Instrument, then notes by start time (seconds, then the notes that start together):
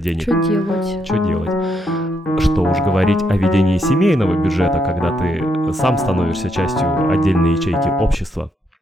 grand piano
0.31 E3
0.69 F#3
1.10 G#3
1.47 F#3
1.87 E3
2.26 D#3
2.65 C#3
3.03 G#3
3.43 F#3
3.83 E3
4.21 D#3
4.60 C#3
5.00 B2
5.40 D#3
5.79 C#3
5.98 B2
6.17 A2
6.56 B2
6.76 C#3
6.97 D#3
7.35 E3
7.73 C#3